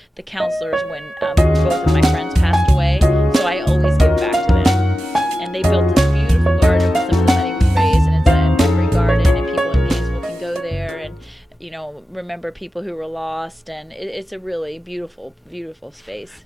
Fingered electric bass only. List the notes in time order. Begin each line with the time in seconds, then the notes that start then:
1.37 D#2
1.86 D#2
2.36 F2
2.68 C#2
3.01 C#2
3.67 D2
4.00 D#2
4.49 F2
4.65 F#2
5.64 F2
5.97 C#2
6.29 E2
6.62 F2
7.12 F2
7.61 F#2
7.93 D#2
8.26 D#2
8.59 F2
8.92 A1
9.25 A#1
9.74 C2
9.90 A#1
10.71 F#1
11.04 G#1
11.20 A#1
11.53 A1